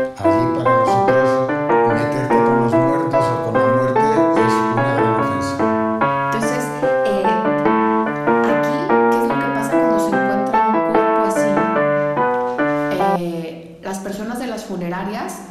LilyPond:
\new Staff \with { instrumentName = "Grand piano" } { \time 4/4 \key a \minor \tempo 4 = 146 r8 <e e' e''>4 <c' c'' c'''>8 <g g' g''>8 <c c' c''>4 <d d' d''>8 | <bes, bes bes'>8 <d d' d''>4 <bes, bes bes'>4 <e e' e''>4 <e e' e''>8~ | <e e' e''>8 <c c' c''>4 <a a' a''>8 <e e' e''>8 <a, a a'>4 <cis cis' cis''>8 | <a, a a'>8 <cis cis' cis''>4 <a, a a'>4 <cis cis' cis''>4 <d d' d''>8~ |
<d d' d''>8 <c c' c''>4 <a a' a''>8 <d d' d''>8 <a, a a'>4 <d d' d''>8 | <bes, bes bes'>8 <d d' d''>4 <bes, bes bes'>4 <cis cis' cis''>4 <e e' e''>8~ | <e e' e''>8 <c c' c''>4 <a a' a''>8 <e e' e''>8 <a, a a'>4 <d d' d''>8 | <a, a a'>8 <d d' d''>4 <b, b b'>4 <d d' d''>4 <g g' g''>8 | }